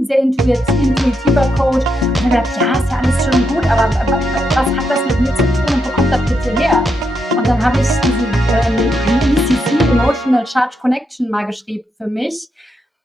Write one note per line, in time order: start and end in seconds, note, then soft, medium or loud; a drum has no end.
0.39 0.64 A#1 loud
0.39 0.50 A#3 medium
0.39 5.06 C#4 medium
0.39 2.72 A#4 medium
0.39 9.76 F5 medium
0.39 7.41 A#5 medium
0.39 kick loud
0.39 closed hi-hat medium
0.39 shaker medium
0.55 closed hi-hat medium
0.55 shaker medium
0.68 0.93 G#1 loud
0.68 1.02 F3 loud
0.68 1.02 A#3 medium
0.68 0.80 C#4 medium
0.68 1.02 C#4 medium
0.68 1.02 F4 loud
0.68 open hi-hat medium
0.68 shaker medium
0.84 muted clean electric guitar stroke soft
0.84 closed hi-hat medium
0.84 shaker medium
0.97 kick loud
0.97 snare medium
0.97 clap loud
0.97 closed hi-hat medium
0.97 shaker medium
1.13 closed hi-hat medium
1.13 shaker medium
1.27 2.50 A#1 medium
1.27 1.70 F3 medium
1.27 1.70 A#3 medium
1.27 1.38 C#4 medium
1.27 1.70 C#4 medium
1.27 1.70 F4 loud
1.27 open hi-hat medium
1.27 shaker soft
1.43 closed hi-hat medium
1.43 shaker medium
1.56 kick loud
1.56 closed hi-hat medium
1.56 shaker medium
1.72 closed hi-hat medium
1.72 shaker medium
1.86 1.97 F4 medium
1.86 open hi-hat medium
1.86 shaker medium
2.01 2.35 F3 medium
2.01 2.35 A#3 medium
2.01 2.35 C#4 medium
2.01 2.35 F4 loud
2.01 closed hi-hat medium
2.01 shaker medium
2.15 kick loud
2.15 snare medium
2.15 clap loud
2.15 closed hi-hat medium
2.15 shaker medium
2.31 2.41 D#4 medium
2.31 closed hi-hat medium
2.31 shaker medium
2.45 muted clean electric guitar stroke soft
2.45 open hi-hat medium
2.45 shaker medium
2.60 2.74 F3 medium
2.60 2.74 A#3 medium
2.60 2.74 C#4 medium
2.60 2.70 F4 medium
2.60 2.74 F4 loud
2.60 closed hi-hat medium
2.60 shaker medium
2.74 2.99 F#1 loud
2.74 7.41 F#3 medium
2.74 2.85 F#4 medium
2.74 kick loud
2.74 closed hi-hat medium
2.74 shaker medium
2.90 closed hi-hat medium
2.90 shaker medium
3.04 3.28 F1 loud
3.04 muted clean electric guitar stroke soft
3.04 open hi-hat medium
3.04 shaker medium
3.19 3.29 D#4 medium
3.19 closed hi-hat medium
3.19 shaker medium
3.32 3.76 F#3 medium
3.32 3.76 A#3 medium
3.32 3.76 C#4 medium
3.32 3.44 F4 medium
3.32 3.76 F4 loud
3.32 kick loud
3.32 snare medium
3.32 clap loud
3.32 closed hi-hat medium
3.32 shaker medium
3.49 muted clean electric guitar stroke soft
3.49 closed hi-hat medium
3.49 shaker medium
3.63 4.86 F#1 medium
3.63 open hi-hat medium
3.63 shaker medium
3.78 3.88 F4 medium
3.78 closed hi-hat medium
3.78 shaker medium
3.92 kick loud
3.92 closed hi-hat medium
3.92 shaker medium
4.07 4.41 F#3 medium
4.07 4.41 A#3 medium
4.07 4.17 C#4 medium
4.07 4.41 C#4 medium
4.07 4.41 F4 loud
4.07 closed hi-hat medium
4.07 shaker medium
4.21 muted clean electric guitar stroke soft
4.21 open hi-hat medium
4.21 shaker soft
4.37 4.47 C#4 medium
4.37 closed hi-hat medium
4.37 shaker medium
4.50 4.62 D#4 medium
4.50 kick loud
4.50 snare medium
4.50 clap loud
4.50 closed hi-hat medium
4.50 shaker medium
4.66 5.08 F#3 loud
4.66 5.08 A#3 medium
4.66 5.08 C#4 medium
4.66 5.08 F4 loud
4.66 muted clean electric guitar stroke soft
4.66 closed hi-hat medium
4.66 shaker medium
4.80 open hi-hat medium
4.80 shaker medium
4.96 5.06 C#4 medium
4.96 closed hi-hat medium
4.96 shaker medium
5.09 5.34 F#1 loud
5.09 5.21 A#3 medium
5.09 7.42 D#4 medium
5.09 kick loud
5.09 closed hi-hat medium
5.09 shaker medium
5.25 closed hi-hat medium
5.25 shaker medium
5.39 5.64 C2 loud
5.39 5.73 F#3 loud
5.39 5.73 A#3 medium
5.39 5.50 C#4 medium
5.39 5.73 D#4 medium
5.39 5.73 F4 loud
5.39 open hi-hat medium
5.39 shaker medium
5.54 muted clean electric guitar stroke soft
5.54 closed hi-hat medium
5.54 shaker medium
5.68 kick loud
5.68 snare medium
5.68 clap loud
5.68 closed hi-hat medium
5.68 shaker medium
5.84 closed hi-hat medium
5.84 shaker medium
5.98 7.21 F#1 medium
5.98 6.41 F#3 medium
5.98 6.41 A#3 medium
5.98 6.09 C#4 medium
5.98 6.41 D#4 medium
5.98 6.41 G#4 loud
5.98 open hi-hat medium
5.98 shaker soft
6.13 closed hi-hat medium
6.13 shaker medium
6.27 kick loud
6.27 closed hi-hat medium
6.27 shaker medium
6.43 closed hi-hat medium
6.43 shaker medium
6.57 6.68 F4 medium
6.57 open hi-hat medium
6.57 shaker medium
6.72 7.06 F#3 loud
6.72 7.06 A#3 medium
6.72 7.06 D#4 medium
6.72 7.06 F4 loud
6.72 closed hi-hat medium
6.72 shaker medium
6.86 kick loud
6.86 snare medium
6.86 clap loud
6.86 closed hi-hat medium
6.86 shaker medium
7.02 7.12 D#4 medium
7.02 closed hi-hat medium
7.02 shaker medium
7.15 muted clean electric guitar stroke soft
7.15 open hi-hat medium
7.15 shaker medium
7.31 7.45 F#3 medium
7.31 7.45 A#3 medium
7.31 7.45 D#4 medium
7.31 7.41 F4 medium
7.31 7.45 F4 loud
7.31 closed hi-hat medium
7.31 shaker medium
7.45 7.69 A#1 loud
7.45 7.56 A#3 medium
7.45 9.78 C#4 medium
7.45 9.78 G#4 medium
7.45 9.78 A#5 medium
7.45 kick loud
7.45 closed hi-hat medium
7.45 shaker medium
7.61 closed hi-hat medium
7.61 shaker medium
7.74 7.99 G#1 loud
7.74 muted clean electric guitar stroke soft
7.74 open hi-hat medium
7.74 shaker medium
7.90 8.00 D#4 medium
7.90 closed hi-hat medium
7.90 shaker medium
8.03 8.46 G#3 medium
8.03 8.46 A#3 medium
8.03 8.47 C#4 medium
8.03 8.15 C#4 medium
8.03 8.47 F4 loud
8.03 kick loud
8.03 snare medium
8.03 clap loud
8.03 closed hi-hat medium
8.03 shaker medium
8.19 muted clean electric guitar stroke soft
8.19 closed hi-hat medium
8.19 shaker medium
8.33 9.56 A#1 medium
8.33 open hi-hat medium
8.33 shaker medium
8.49 8.59 A#3 medium
8.49 closed hi-hat medium
8.49 shaker medium
8.62 kick loud
8.62 snare medium
8.62 closed hi-hat medium
8.62 shaker medium
8.78 9.11 G#3 medium
8.78 9.11 A#3 medium
8.78 8.88 A#3 medium
8.78 9.12 C#4 medium
8.78 9.12 F4 loud
8.78 snare medium
8.78 closed hi-hat medium
8.78 shaker medium
8.92 muted clean electric guitar stroke soft
8.92 snare medium
8.92 open hi-hat medium
8.92 shaker soft
9.07 9.17 C#4 medium
9.07 snare medium
9.07 closed hi-hat medium
9.07 shaker medium
9.21 9.33 G#3 medium
9.21 kick loud
9.21 snare medium
9.21 closed hi-hat medium
9.21 shaker medium
9.37 9.78 G#3 medium
9.37 9.78 A#3 medium
9.37 9.78 C#4 medium
9.37 9.78 F4 loud
9.37 muted clean electric guitar stroke soft
9.37 snare medium
9.37 closed hi-hat medium
9.37 shaker medium
9.51 snare loud
9.51 open hi-hat medium
9.51 shaker medium
9.66 9.76 A#3 medium
9.66 snare medium
9.66 closed hi-hat medium
9.66 shaker medium
9.80 10.08 A#1 loud
9.80 10.08 G#3 medium
9.80 10.07 A#3 medium
9.80 9.98 A#3 medium
9.80 10.08 A#3 medium
9.80 10.08 C#4 medium
9.80 10.08 F4 medium
9.80 10.07 G#4 medium
9.80 10.07 C#5 medium
9.80 10.07 F5 medium
9.80 snare loud
9.80 floor tom loud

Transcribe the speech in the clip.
sehr intuitiver Coach. Und ich habe gedacht, ja, ist ja alles schön und gut, aber was hat das mit mir zu tun und wo kommt das bitte her? Und dann habe ich diese ähm, ECC, Emotional Charge Connection, mal geschrieben für mich.